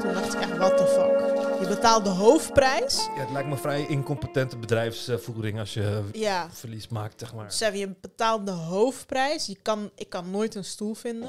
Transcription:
Already playing: clean electric guitar G#3, tonewheel organ G#3 A#3 C#4 A#4
0.63 clean electric guitar C#5
2.93 tonewheel organ G3 A#3 E4 F#4
2.99 clean electric guitar A4
3.32 tonewheel organ F#3 D#4 F4 A4
3.38 clean electric guitar F4
3.77 clean electric guitar F4
4.17 clean electric guitar F4

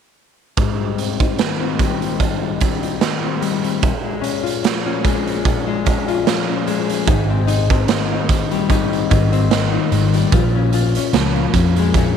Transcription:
0.57 nylon-string guitar G#2, kick, closed hi-hat
0.80 nylon-string guitar G3
0.97 nylon-string guitar C4, closed hi-hat
1.20 nylon-string guitar D#4, kick, closed hi-hat
1.38 nylon-string guitar D#3, snare, closed hi-hat
1.60 nylon-string guitar C4
1.78 nylon-string guitar G3, kick, closed hi-hat
2.00 nylon-string guitar C4, closed hi-hat
2.19 nylon-string guitar G#2, kick, closed hi-hat
2.41 nylon-string guitar G3
2.60 nylon-string guitar C4, kick, closed hi-hat
2.83 nylon-string guitar D#4, closed hi-hat
3.01 nylon-string guitar D#3, snare, closed hi-hat
3.24 nylon-string guitar C4
3.41 nylon-string guitar G3, closed hi-hat
3.64 nylon-string guitar C4, closed hi-hat
3.82 nylon-string guitar A#2, kick, closed hi-hat
4.04 nylon-string guitar G#3
4.21 nylon-string guitar C#4, closed hi-hat
4.44 nylon-string guitar F4, closed hi-hat
4.63 nylon-string guitar F3, snare, closed hi-hat
4.86 nylon-string guitar C#4
5.04 nylon-string guitar G#3, kick, closed hi-hat
5.26 nylon-string guitar C#4, closed hi-hat
5.44 nylon-string guitar A#2, kick, closed hi-hat
5.67 nylon-string guitar G#3
5.85 nylon-string guitar C#4, kick, closed hi-hat
6.08 nylon-string guitar F4, closed hi-hat
6.26 nylon-string guitar F3, snare, closed hi-hat
6.49 nylon-string guitar C#4
6.67 nylon-string guitar G#3, closed hi-hat
6.89 nylon-string guitar C#4, closed hi-hat
7.07 picked electric bass G#1, nylon-string guitar G#2 D#4, kick, closed hi-hat
7.30 nylon-string guitar C4
7.47 nylon-string guitar D#4, closed hi-hat
7.70 nylon-string guitar C4, kick, closed hi-hat
7.88 nylon-string guitar D#3, snare, closed hi-hat
8.12 nylon-string guitar D#4
8.29 nylon-string guitar C4, kick, closed hi-hat
8.51 nylon-string guitar G3, closed hi-hat
8.70 nylon-string guitar G#2 D#4, kick, closed hi-hat
8.93 nylon-string guitar C4, closed hi-hat
9.10 picked electric bass G#1, nylon-string guitar D#4, kick, closed hi-hat
9.32 nylon-string guitar C4, closed hi-hat
9.51 nylon-string guitar D#3, snare, closed hi-hat
9.73 nylon-string guitar D#4
9.92 picked electric bass G#1, nylon-string guitar C4, closed hi-hat
10.14 nylon-string guitar G3, closed hi-hat
10.32 picked electric bass A#1, nylon-string guitar A#2 F4, kick, closed hi-hat
10.55 nylon-string guitar C#4
10.73 nylon-string guitar F4, closed hi-hat
10.95 nylon-string guitar C#4, closed hi-hat
11.13 picked electric bass C#2, nylon-string guitar F3, snare, closed hi-hat
11.36 nylon-string guitar F4, closed hi-hat
11.54 picked electric bass F2, nylon-string guitar C#4, kick, closed hi-hat
11.76 nylon-string guitar G#3, closed hi-hat
11.94 nylon-string guitar A#2 F4, kick, closed hi-hat

